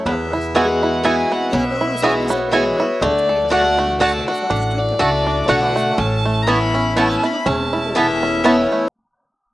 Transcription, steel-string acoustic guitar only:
0.06 1.00 E2 medium
0.55 1.02 E3 medium
0.55 1.02 G#3 medium
0.55 1.03 B3 medium
0.55 1.03 F#4 loud
1.03 1.51 E3 medium
1.03 1.51 G#3 medium
1.03 1.52 B3 loud
1.03 1.52 F#4 loud
1.53 2.48 B2 loud
2.02 2.29 E3 medium
2.02 2.29 G#3 medium
2.02 2.29 B3 medium
2.02 2.28 F#4 medium
2.29 2.52 B3 soft
2.29 2.51 F#4 medium
2.51 2.78 E3 medium
2.51 2.78 G#3 medium
2.51 2.79 B3 loud
2.51 2.79 F#4 medium
2.80 3.02 B3 soft
2.80 3.01 F#4 medium
3.02 3.49 D3 loud
3.50 3.77 D3 loud
3.50 3.77 A3 medium
3.50 3.77 D4 loud
3.50 3.76 F#4 loud
3.77 4.00 D4 medium
3.77 3.99 F#4 medium
4.00 4.26 D3 medium
4.00 4.27 A3 loud
4.00 4.27 D4 loud
4.00 4.27 F#4 medium
4.28 4.50 D4 medium
4.28 4.49 F#4 medium
4.51 5.45 A2 medium
4.99 5.46 A3 loud
4.99 5.47 D4 medium
4.99 5.47 F#4 medium
5.48 5.95 D3 medium
5.48 5.96 A3 medium
5.48 5.96 D4 medium
5.48 5.96 F#4 loud
5.98 6.92 A2 medium
6.47 6.73 E3 medium
6.47 6.73 B3 medium
6.47 6.74 C#4 loud
6.47 6.73 E4 loud
6.75 6.97 C#4 medium
6.75 6.96 E4 medium
6.97 7.23 E3 medium
6.97 7.23 B3 medium
6.97 7.23 C#4 loud
6.97 7.22 E4 medium
7.23 7.46 C#4 soft
7.23 7.45 E4 medium
7.46 8.41 E2 loud
7.95 8.42 E3 loud
7.95 8.43 B3 loud
7.95 8.43 C#4 medium
7.95 8.43 E4 loud
8.44 8.88 E3 medium
8.44 8.88 B3 loud
8.44 8.88 C#4 medium
8.44 8.88 E4 loud

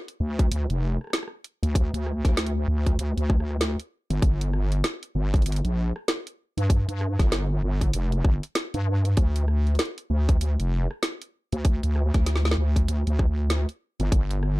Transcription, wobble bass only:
0.20 0.49 D2 medium
0.51 0.67 D2 loud
0.70 0.98 F1 loud
1.63 1.91 D2 medium
1.93 2.21 D2 loud
2.25 2.66 D2 loud
2.68 2.97 D2 loud
2.98 3.14 D2 medium
3.17 3.76 D2 loud
4.10 4.20 G1 loud
4.22 4.82 G1 loud
5.15 5.44 G1 loud
5.46 5.62 G1 loud
5.64 5.93 A#1 loud
6.57 6.85 G2 medium
6.88 7.16 G2 loud
7.19 7.61 G1 loud
7.62 7.92 G1 loud
7.94 8.23 F1 loud
8.25 8.40 G1 medium
8.74 9.15 G2 loud
9.17 9.77 D2 loud
10.10 10.39 D2 loud
10.41 10.57 D2 loud
10.60 10.88 F1 loud
11.53 11.80 D2 loud
11.83 12.11 D2 loud
12.14 12.55 D2 loud
12.57 12.86 D2 loud
12.88 13.04 D2 loud
13.07 13.66 D2 loud
14.00 14.10 G1 loud
14.12 14.60 G1 loud

